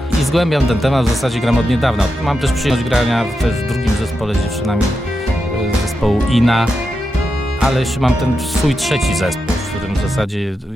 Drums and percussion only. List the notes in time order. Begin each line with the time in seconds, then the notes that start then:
0.13 kick, snare, clap
0.37 floor tom
0.60 kick, floor tom
0.83 floor tom
1.07 kick, snare, clap
1.53 kick, floor tom
2.00 kick, snare, clap
2.22 floor tom
2.46 kick, floor tom
2.71 clap, floor tom
2.94 kick, snare, clap
3.40 kick, floor tom
3.87 kick, snare, clap
4.11 floor tom
4.34 kick, floor tom
4.58 floor tom
4.81 kick, snare, clap
5.27 kick, floor tom
5.74 kick, snare, clap
5.97 floor tom
6.20 kick, floor tom
6.44 floor tom
6.68 kick, snare, clap
7.14 kick, floor tom
7.62 kick, snare, clap
7.85 floor tom
8.08 kick, floor tom
8.32 floor tom
8.55 kick, snare, clap
9.02 kick, floor tom
9.49 kick, snare, clap
9.72 floor tom
9.95 kick, floor tom
10.18 floor tom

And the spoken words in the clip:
I zgłębiam ten temat, w zasadzie gram od niedawna. Mam też przyjemność grania w, też w drugim zespole z dziewczynami e, z zespołu INA, ale jeszcze mam ten swój trzeci zespół, w którym w zasadzie